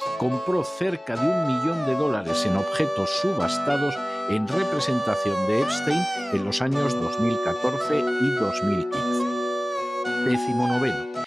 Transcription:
0.02 twelve-string acoustic guitar A2 E3, harmonica C#5
0.06 twelve-string acoustic guitar A3 C#4 A4
0.31 twelve-string acoustic guitar A4, harmonica C#5
0.36 twelve-string acoustic guitar A3 C#4
0.88 twelve-string acoustic guitar A3 C#4 A4
1.15 twelve-string acoustic guitar A2 E3 A3 C#4 A4, harmonica E5
1.42 twelve-string acoustic guitar C#4 A4, harmonica E5
1.47 twelve-string acoustic guitar A3
1.72 twelve-string acoustic guitar E3 A3 C#4 A4, harmonica C#5
2.26 twelve-string acoustic guitar G2 D3 G3 B3 D4 G4, harmonica D5
2.56 twelve-string acoustic guitar G3 B3 D4 G4, harmonica D5
3.14 twelve-string acoustic guitar G3 B3 D4 G4
3.40 twelve-string acoustic guitar G2 D3 G3 B3 D4 G4, harmonica E5
3.68 twelve-string acoustic guitar G3 B3 D4 G4, harmonica F#5
3.95 twelve-string acoustic guitar G3 B3 D4 G4, harmonica E5
4.50 twelve-string acoustic guitar G2 D3 G3 B3 D4 G4, harmonica D5
4.78 twelve-string acoustic guitar G3 B3 D4 G4, harmonica D5
5.33 harmonica C#5
5.61 twelve-string acoustic guitar G2 D3 G3 B3 D4 G4, harmonica F#5
5.88 twelve-string acoustic guitar G3 B3 D4 G4, harmonica G5
6.15 twelve-string acoustic guitar G3 B3 D4 G4
6.71 twelve-string acoustic guitar B2 F#3 B3 D4 F#4, harmonica D5
7.00 twelve-string acoustic guitar B3 D4 F#4, harmonica D5
7.56 twelve-string acoustic guitar D4 F#4
7.60 twelve-string acoustic guitar B3
7.83 twelve-string acoustic guitar B2 F#3 B3 D4 F#4, harmonica E5
8.11 twelve-string acoustic guitar D4 F#4, harmonica F#5
8.15 twelve-string acoustic guitar B3
8.37 twelve-string acoustic guitar F#3 B3 D4, harmonica E5
8.42 twelve-string acoustic guitar F#4
8.92 twelve-string acoustic guitar B2 F#3 B3 D4 F#4, harmonica D5
9.20 twelve-string acoustic guitar D4 F#4, harmonica D5
9.24 twelve-string acoustic guitar B3
9.75 twelve-string acoustic guitar F#4, harmonica C#5
9.79 twelve-string acoustic guitar B3 D4
10.05 twelve-string acoustic guitar B2 F#3 B3 D4 F#4, harmonica F#5
10.31 twelve-string acoustic guitar B3 D4 F#4, harmonica G#5
10.60 twelve-string acoustic guitar F#3 B3 D4 F#4, harmonica F#5
10.87 twelve-string acoustic guitar B3 D4 F#4
11.14 twelve-string acoustic guitar B2 E3 G#3 B3 E4, harmonica E5

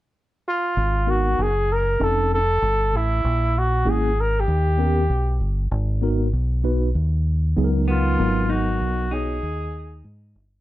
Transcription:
0.48 trumpet F4
0.77 fingered electric bass G#1
1.07 tine electric piano B3 D#4 F#4 A#4, trumpet F#4
1.39 fingered electric bass F#1, trumpet G#4
1.72 trumpet A#4
2.00 fingered electric bass F1, tine electric piano C4 C#4 D#4 A4
2.04 trumpet A4
2.34 trumpet A4
2.62 fingered electric bass G1
2.93 fingered electric bass A1, trumpet E4
3.24 fingered electric bass A#1
3.58 trumpet F#4
3.85 fingered electric bass G#1, tine electric piano A#3 C#4 E4 G#4
3.90 trumpet G#4
4.21 trumpet A#4
4.40 trumpet G4
4.48 fingered electric bass D#2
4.78 tine electric piano B3 C#4 G4 A#4
5.10 fingered electric bass B1
5.40 fingered electric bass G1
5.71 fingered electric bass G#1
6.02 tine electric piano B3 D#4 F#4 A#4
6.33 fingered electric bass B1
6.64 tine electric piano B3 D#4 F#4 B4
6.95 fingered electric bass D#2
7.57 fingered electric bass C#2, tine electric piano F#3 B3 D#4 G#4
7.64 tine electric piano A#4
7.88 clean electric guitar B3, trumpet F4
8.19 fingered electric bass G#1, tine electric piano F#3 B3 D#4 A#4
8.50 clean electric guitar D#4, trumpet F#4
8.81 fingered electric bass B1
9.11 tine electric piano B3 D#4 F#4 C#5, clean electric guitar D#4, trumpet G#4
9.43 fingered electric bass D#2
10.04 fingered electric bass G#2
10.35 fingered electric bass G1

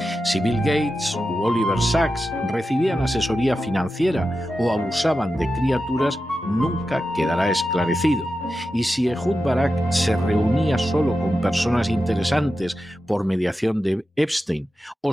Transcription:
Already playing: harp F3 G#3 F4 G#4 C5 F5, viola section G#3, violin section C4 F4, flute F5
0.35 harp G#2
0.40 harp C4
0.44 harp F4
0.49 double bass section G#1, harp C5
0.53 cello section G#2, flute G5
0.84 flute G#5
1.13 viola section G#3, violin section C4 F4, flute A#5
1.44 flute C6
1.57 harp A#2
1.62 harp C#4
1.66 harp G4
1.70 harp A#4
1.75 double bass section A#1, cello section A#2, flute A#5
2.04 flute G5
2.35 violin section C#4 G4, viola section C#4
2.79 harp C3
2.84 harp C4
2.88 harp E4
2.93 double bass section C2, cello section C3, harp A#4
3.57 viola section C4, violin section E4 A#4
4.00 harp F2
4.04 harp C4
4.09 harp D#4
4.14 double bass section F1, harp A4
4.18 cello section F2, flute F5
4.48 flute D#5
4.77 viola section C4, violin section D#4 A4, flute F5
5.38 double bass section C2, cello section C2, flute A5
5.68 flute A#5
5.99 viola section C4, violin section D#4 A4, flute C6
6.29 flute C#6
6.42 harp F2
6.47 harp A#3
6.51 harp C#4
6.56 harp A#4, flute C6
6.60 double bass section F1, cello section F2
6.89 flute A#5
7.20 viola section A#3, violin section C#4 A#4
7.82 double bass section F1, cello section F2
8.43 viola section A#3, violin section C#4 A#4
9.05 double bass section F1, cello section F2, harp F2, viola section A3, violin section C4 C5, flute F5
9.13 harp F3
9.20 harp A3
9.27 harp C4
9.34 harp C5

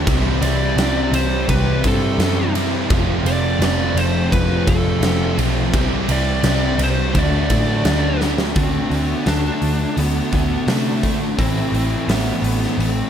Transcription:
0.07 picked electric bass C2, overdriven electric guitar C3 E3 G3 C4 E4, kick, ride
0.41 picked electric bass C2, overdriven electric guitar G3 C4 E4, lead electric guitar D5, ride
0.76 picked electric bass C2, distorted electric guitar C3, overdriven electric guitar E3 G3 C4, snare, ride
0.81 overdriven electric guitar E4
1.12 picked electric bass C2, distorted electric guitar C4, lead electric guitar C5, ride
1.16 distorted electric guitar G3
1.49 picked electric bass C2, distorted electric guitar C3 G3 C4, lead electric guitar B4, kick, ride
1.84 picked electric bass G2, overdriven electric guitar G3 C4 E4, lead electric guitar A4, kick, ride
2.18 picked electric bass F#2, distorted electric guitar C3, overdriven electric guitar E3 G3 C4, snare, ride
2.23 overdriven electric guitar E4
2.55 distorted electric guitar C3, overdriven electric guitar G3 C4 E4, ride
2.90 picked electric bass F1, distorted electric guitar F2 C3, overdriven electric guitar F3 A3 C4 F4, kick, ride
3.23 picked electric bass F1, distorted electric guitar F3, overdriven electric guitar F4, lead electric guitar D5, ride
3.27 distorted electric guitar C3, overdriven electric guitar A3 C4
3.59 picked electric bass F1, distorted electric guitar F2 C3, overdriven electric guitar F3 A3, snare, ride
3.63 overdriven electric guitar C4 F4, lead electric guitar D5
3.94 picked electric bass F1, distorted electric guitar F3, lead electric guitar C5, ride
3.99 distorted electric guitar C3
4.31 picked electric bass F1, distorted electric guitar F2 C3 F3, lead electric guitar B4, kick, ride
4.67 picked electric bass F1, distorted electric guitar C3 F3, overdriven electric guitar A3 C4 F4, lead electric guitar A4, kick, ride
5.01 picked electric bass F1, distorted electric guitar F2 C3, overdriven electric guitar F3 A3 C4 F4, snare, ride
5.37 picked electric bass B1, distorted electric guitar C3 F3, overdriven electric guitar A3 C4 F4, ride
5.41 distorted electric guitar F3
5.73 picked electric bass C2, overdriven electric guitar C3 G3 C4 E4, distorted electric guitar E3, kick, ride
5.77 distorted electric guitar G4
6.08 picked electric bass C2, overdriven electric guitar G3 C4 E4, lead electric guitar D5, ride
6.43 picked electric bass C2, overdriven electric guitar C3 G3 C4 E4, snare, ride
6.78 picked electric bass C2, distorted electric guitar C4, ride
6.83 distorted electric guitar G3, lead electric guitar C5
7.14 picked electric bass D2, overdriven electric guitar D3 F#3 A3 D4, distorted electric guitar F#4, kick, ride
7.19 lead electric guitar D5
7.50 picked electric bass A2, overdriven electric guitar F#3 A3 D4, kick, ride
7.84 picked electric bass D2, overdriven electric guitar D3 F#3 A3 D4, snare, ride
8.19 overdriven electric guitar F#3 A3 D4, snare
8.38 snare
8.54 picked electric bass D2, overdriven electric guitar D3 A3 D4 F#4, lead electric guitar C4, kick, open hi-hat
8.90 picked electric bass D2, overdriven electric guitar A3 D4 F#4, open hi-hat
9.07 lead electric guitar B3
9.26 picked electric bass D2, overdriven electric guitar D3 A3 D4 F#4, lead electric guitar D4, snare, open hi-hat
9.62 picked electric bass D2, open hi-hat
9.97 picked electric bass D2, distorted electric guitar D3 A3 D4, lead electric guitar B3, open hi-hat
10.32 picked electric bass D2, overdriven electric guitar A3 D4 F#4, kick, open hi-hat
10.67 picked electric bass C3, overdriven electric guitar D3 A3 D4 F#4, lead electric guitar A3, snare, open hi-hat
11.03 overdriven electric guitar A3 D4 F#4, kick, open hi-hat
11.37 picked electric bass A1, overdriven electric guitar A2 E3 A3 C4 E4, lead electric guitar C4, kick, open hi-hat
11.72 picked electric bass A1, overdriven electric guitar A3 C4 E4, open hi-hat
12.08 picked electric bass A1, distorted electric guitar A2, overdriven electric guitar E3 A3 C4 E4, lead electric guitar B3, snare, open hi-hat
12.42 picked electric bass A1, open hi-hat
12.63 snare
12.78 picked electric bass A1, distorted electric guitar A2 E3 A3, lead electric guitar B3, open hi-hat
12.91 lead electric guitar C4

